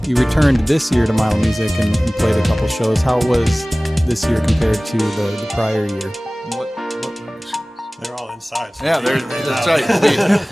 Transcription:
Already playing: A#3 D4 F4 A#4 D5
0.03 closed hi-hat, high conga
0.15 A#1 A#3 D4 F4 A4 D5, open hi-hat, maracas
0.29 high conga, maracas
0.42 kick, snare, closed hi-hat, maracas
0.55 F1, finger snap, kick
0.67 open hi-hat, maracas
0.80 closed hi-hat, maracas
0.92 F2 C4 D#4 F4 A4 D#5, kick, closed hi-hat, maracas
1.06 closed hi-hat
1.18 C5, open hi-hat, high conga, low conga, maracas
1.30 F2, finger snap, closed hi-hat, maracas
1.43 D#5, kick, snare, closed hi-hat, maracas
1.68 F2, open hi-hat, maracas
1.82 finger snap, closed hi-hat, maracas
1.93 C5, kick, closed hi-hat, maracas
2.07 closed hi-hat, high conga
2.19 F2 C4 D#4 F4 A4 D#5, open hi-hat, maracas
2.33 high conga, maracas
2.45 kick, snare, closed hi-hat, maracas
2.58 C2, finger snap
2.70 A4, open hi-hat, maracas
2.83 closed hi-hat, maracas
2.95 D#2 A#3 D4 D#4 G4 D5, kick, closed hi-hat, maracas
3.09 closed hi-hat
3.21 open hi-hat, high conga, low conga, maracas
3.34 D#2, finger snap, closed hi-hat, maracas
3.46 kick, snare, closed hi-hat, maracas
3.60 closed hi-hat
3.71 D#2, open hi-hat, maracas
3.85 finger snap, closed hi-hat, maracas
3.97 kick, closed hi-hat, maracas
4.11 closed hi-hat, high conga
4.22 D#2 A#3 D4 D#4 G4 D5, open hi-hat, maracas
4.36 high conga, maracas
4.48 kick, snare, closed hi-hat, maracas
4.61 A#1 A#3 D4 D#4 G4 D5, finger snap, kick, closed hi-hat
4.74 open hi-hat, maracas
4.87 closed hi-hat, maracas
4.98 G3 A#3 D4 F4 G4 A#4, closed hi-hat, crash
5.13 closed hi-hat
5.24 C5 D5
5.38 closed hi-hat
5.50 F5 G5, closed hi-hat
5.75 C5 G5
5.89 closed hi-hat
6.01 G4 A#4, closed hi-hat
6.14 closed hi-hat
6.26 G5
6.52 C5 G5, closed hi-hat
6.77 A#3 D4 F4 A#4 A#5
6.91 closed hi-hat
7.02 A#4, closed hi-hat
7.16 closed hi-hat
7.28 D5
7.42 closed hi-hat
7.53 A#5, closed hi-hat
7.79 A#5
7.92 closed hi-hat
8.04 A#4, closed hi-hat
8.18 closed hi-hat
8.29 A#5
8.55 A#5, closed hi-hat
8.81 A#5
8.94 closed hi-hat
9.05 F3 A3 C4 D#4 F4 A4 D#5, closed hi-hat
9.19 closed hi-hat
9.32 A4 D5
9.45 closed hi-hat
9.57 F5, closed hi-hat
9.83 C5 F5
9.95 closed hi-hat
10.08 F4, closed hi-hat
10.21 closed hi-hat

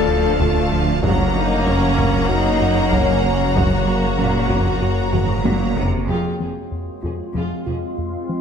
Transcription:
Already playing: D1 D2 A3 D4 F4 A4 D5 F5 A5 A6
0.08 D2 F3 D4
0.40 D2 D3 A3 F4, taiko
0.71 D2 F3
1.02 F#1 F#2 F#3 A#3 F#4 C#5 F#5 A#5, taiko
1.35 F#3 D#4
1.66 F#3 C#4, taiko low
1.97 F#2 F#3, taiko
2.29 F#2 A#3 D#4 F#4
2.60 F#2 F#4
2.91 F#2 F#3 C#4, taiko
3.23 F#2 A#3
3.55 F#2 F#3 A#3 F#4 F#5, taiko
3.87 F#3
4.18 A#2 F#3 C#4, taiko low
4.50 F2 F#2 F#4, taiko
4.82 F#2 F#4
5.13 F#2 G#2 F#4, taiko mid
5.45 F#2 A#2 F#3, taiko high
5.76 F#2 C3 A#3, taiko low
6.07 F1 F2 F3 G#3 C4 F4 G#4 F5 G5 C6
6.40 F1 F2 F3 C4 G#4
6.72 F2
7.03 F1 F2 F4 G#4
7.34 F1 F2 F3 F4 G#4
7.66 F1 F2 F4 G#4
7.98 F2
8.29 F3

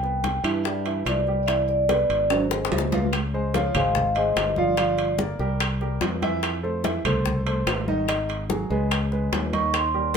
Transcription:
Already playing: C2 G5
0.03 B3 B4, high bongo, high conga
0.24 high bongo, high conga, high timbale, low timbale
0.44 G2 E3 E4, high conga, high timbale, claves
0.64 G3 G4 E5, high bongo, high conga
0.85 E3 E4, high bongo, high conga, high timbale
1.05 C2 D5, high bongo, low bongo, high timbale, low timbale, claves
1.27 G3 G4, high conga
1.43 D5 E5
1.47 E3 E4, high bongo, high conga, high timbale, claves
1.68 D5, high bongo, high conga
1.89 B3 B4, high bongo, high conga, high timbale, low timbale
2.10 G#1 D5, high conga, high timbale
2.30 F#3 F#4 C5, high bongo, high conga, high timbale, claves
2.51 G#3 G#4, high bongo, high conga
2.65 high bongo
2.72 C#2, high conga, low timbale
2.78 low bongo
2.92 F4 F5, low bongo, high conga, low timbale
3.13 high bongo, high timbale, claves
3.34 G#3 G#4 C5, high conga
3.54 F3 F4 C#5 F5, high bongo, high conga, high timbale, low timbale
3.75 G#1 G#3 G#4 C5 F5, high conga, low conga, high timbale, claves
3.95 high bongo, high conga, low conga
4.15 G#3 G#4 C5 D#5, high conga, high timbale
4.36 G1, high bongo, low bongo, high conga, high timbale, low timbale, claves
4.56 F3 F4 D5 F5, high conga
4.77 F3 F4 F5, high bongo, high conga, high timbale, claves
4.98 high bongo, high conga, high timbale
5.19 A#3 A#4 D5, high bongo, high conga, low timbale
5.39 C2 G3 G4 A#4, high bongo, high conga
5.60 high bongo, high conga, high timbale, claves
5.81 G3 G4 A#4, high bongo, high conga
6.01 F2, high bongo, low bongo, high conga, high timbale, low timbale
6.22 E3 E4 E5, high conga, high timbale
6.43 high bongo, high conga, high timbale, claves
6.63 A3 A4 C5, high conga
6.84 E3 E4 E5, high bongo, high conga, high timbale, low timbale
7.05 C2 A3 A4 C5, high conga, low conga, high timbale, claves
7.26 high bongo, high conga, low conga
7.46 A3 A4 C5, high conga, high timbale
7.67 G#1, high bongo, low bongo, high conga, high timbale, low timbale, claves
7.88 D#3 D#4 D#5, high conga
8.08 D#3 D#4 D#5, high bongo, high timbale, claves
8.29 high bongo, high conga, high timbale
8.50 F#3 F#4 G#4, high bongo, high conga, low timbale
8.70 C#2 G#3 G#4 B4, high bongo, high conga
8.91 high bongo, high conga, high timbale, claves
9.12 G#3 G#4 B4, high bongo, high conga
9.33 D#2, high bongo, low bongo, high conga, high timbale, low timbale
9.53 D#3 D#4 D#5 C#6, high conga, high timbale
9.74 C6, high bongo, high conga, high timbale, claves
9.94 G3 G4 A#4, high conga

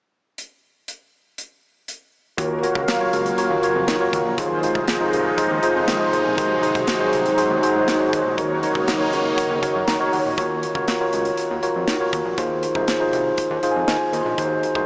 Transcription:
0.38 closed hi-hat
0.88 closed hi-hat
1.38 closed hi-hat
1.88 closed hi-hat
2.37 D#2 C#3 D#3 F#3 A#3 F4 F#4 A#4 C#5 F5, kick, closed hi-hat
2.62 F4 F#4 A#4 C#5, closed hi-hat
2.75 C#2, kick
2.88 snare, closed hi-hat
3.00 F4 F#4 A#4 C#5
3.13 C#2, closed hi-hat
3.26 closed hi-hat
3.37 F4 F#4 A#4 C#5, closed hi-hat
3.50 D#2
3.63 F4 F#4 A#4 C#5, closed hi-hat
3.75 F2
3.87 D#3, snare, closed hi-hat
4.00 F4 F#4 A#4 C#5
4.13 D#2, kick, closed hi-hat
4.25 A#1
4.37 D#2 C3 D#3 F3 G#3 D#4 F4 G#4 C5, kick, closed hi-hat
4.63 D#4 F4 G#4 C5, closed hi-hat
4.75 C2, kick
4.88 snare, closed hi-hat
5.00 D#4 F4 G#4 C5
5.13 C2, closed hi-hat
5.38 D#4 F4 G#4 C5, kick, closed hi-hat
5.51 D#2
5.62 D#4 F4 G#4 C5, closed hi-hat
5.76 F2
5.88 D#3, snare, closed hi-hat
6.00 D#4 F4 G#4 C5
6.13 D#2, closed hi-hat
6.25 A#1
6.37 D#2 D#3 F#3 D#4 F#4 G#4 C5, kick, closed hi-hat
6.62 D#4 F#4 G#4 C5, closed hi-hat
6.75 C2, kick, closed hi-hat
6.87 snare, closed hi-hat
6.99 D#4 F#4 G#4 C5
7.13 C2, closed hi-hat
7.25 closed hi-hat
7.37 D#4 F#4 G#4 C5, closed hi-hat
7.51 D#2
7.62 D#4 F#4 G#4 C5, closed hi-hat
7.75 G#2
7.88 D#3, snare, closed hi-hat
8.00 D#4 F#4 G#4 C5
8.13 D#2, kick, closed hi-hat
8.25 A#1
8.38 D#2 C#3 D#3 A#3 D#4 F#4 A#4 C#5, kick, closed hi-hat
8.62 D#4 F#4 A#4 C#5, closed hi-hat
8.75 C#2, kick
8.88 snare, closed hi-hat
9.00 D#4 F#4 A#4 C#5
9.13 C#2, closed hi-hat
9.37 D#4 F#4 A#4 C#5, kick, closed hi-hat
9.51 D#2
9.62 D#4 F#4 A#4 C#5, kick, closed hi-hat
9.76 F#2
9.88 D#3 A#5, snare, closed hi-hat
9.99 D#4 F#4 A#4 C#5
10.13 D#2 F#5, open hi-hat
10.26 A#1
10.37 D#2 D#3 F4 F#4 A#4 C#5, kick, closed hi-hat
10.63 closed hi-hat
10.75 C#2 F4 F#4 A#4 C#5, kick
10.88 snare, closed hi-hat
11.00 F4 F#4 A#4 C#5
11.13 C#2, closed hi-hat
11.25 closed hi-hat
11.37 closed hi-hat
11.51 D#2
11.62 F4 F#4 A#4 C#5, closed hi-hat
11.76 F2
11.88 D#3, snare, closed hi-hat
12.00 F4 F#4 A#4 C#5
12.13 D#2, kick, closed hi-hat
12.25 A#1
12.37 D#2 D#3 D#4 F4 G#4 C5, kick, closed hi-hat
12.63 closed hi-hat
12.75 C2 D#4 F4 G#4 C5, kick
12.88 snare, closed hi-hat
13.00 D#4 F4 G#4 C5
13.13 C2, closed hi-hat
13.38 kick, closed hi-hat
13.50 D#2
13.63 D#4 F4 G#4 C5 F5, closed hi-hat
13.71 G#5
13.76 F2
13.88 D#3 G#5, snare, closed hi-hat
14.13 D#2 D#5, closed hi-hat
14.22 A#1 C6
14.38 D#2 D#3 D#4 F#4 G#4 C5, kick, closed hi-hat
14.63 closed hi-hat
14.75 C2 D#4 F#4 G#4 C5, kick

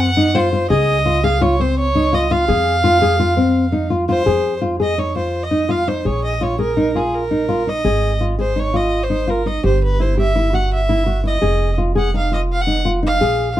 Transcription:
Already playing: F#2
0.00 F#5
0.17 D#4
0.35 F4 C5
0.53 F4
0.70 C#2 G#4 D#5
1.06 F4
1.24 G#4 F5
1.41 F4 C#5
1.59 C4 C5
1.79 C#5
1.95 D#4
2.13 F4 D#5
2.31 F4 F5
2.48 F2 G#4
2.84 F4
3.02 G#4
3.19 F4
3.37 C4
3.72 D#4
3.90 F4
4.09 F4 C5
4.26 F2 G#4
4.61 F4
4.80 G#4 D#5
4.98 D#4 C#5
5.16 F4 C5
5.43 D#5
5.51 D#4
5.69 F4 F5
5.88 D#4 C5
6.05 A#1 G#4 C#5
6.24 D#5
6.41 F4 C#5
6.59 G#4 A#4
6.77 D#4
6.95 F4 G#4
7.14 A#4
7.31 D#4
7.49 F4
7.67 D#4 D#5
7.85 G#1 G#4
8.21 F4
8.39 G#4 C5
8.56 D#4 C#5
8.74 F4 D#5
9.03 C5
9.10 D#4
9.27 F4 A#4
9.46 D#4 D#5
9.64 G1 G4 C5
9.84 B4
10.00 E4 C5
10.18 G4 E5
10.36 E4
10.53 F#4 F#5
10.74 E5
10.89 E4
11.06 F#4
11.24 E4 D#5
11.42 F1 G#4
11.78 F4
11.95 G#4 F#5
12.14 D#4 F5
12.32 F4 D#5
12.52 F5
12.61 F#5
12.67 D#4
12.85 F4
13.03 D#4 F5
13.21 A#1 G#4

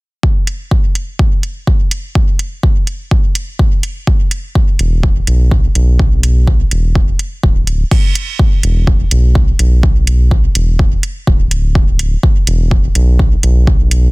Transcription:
0.23 kick
0.47 closed hi-hat
0.71 kick
0.95 closed hi-hat
1.19 kick
1.43 closed hi-hat
1.67 kick
1.91 closed hi-hat
2.15 kick
2.39 closed hi-hat
2.63 kick
2.87 closed hi-hat
3.11 kick
3.35 closed hi-hat
3.59 kick
3.83 closed hi-hat
4.07 kick
4.31 closed hi-hat
4.55 kick
4.79 E1, closed hi-hat
5.03 kick
5.27 B1, closed hi-hat
5.51 kick
5.75 B1, closed hi-hat
5.99 kick
6.23 closed hi-hat
6.47 kick
6.71 E1, closed hi-hat
6.95 kick
7.19 closed hi-hat
7.43 D1, kick
7.67 closed hi-hat
7.91 kick, crash
8.15 closed hi-hat
8.39 kick
8.63 E1, closed hi-hat
8.87 kick
9.11 B1, closed hi-hat
9.35 kick
9.59 B1, closed hi-hat
9.83 kick
10.07 closed hi-hat
10.31 kick
10.55 E1, closed hi-hat
10.79 kick
11.03 closed hi-hat
11.27 D1, kick
11.51 closed hi-hat
11.75 kick
11.99 closed hi-hat
12.23 kick
12.47 E1, closed hi-hat
12.71 kick
12.95 B1, closed hi-hat
13.19 kick
13.43 B1, closed hi-hat
13.67 kick
13.91 closed hi-hat

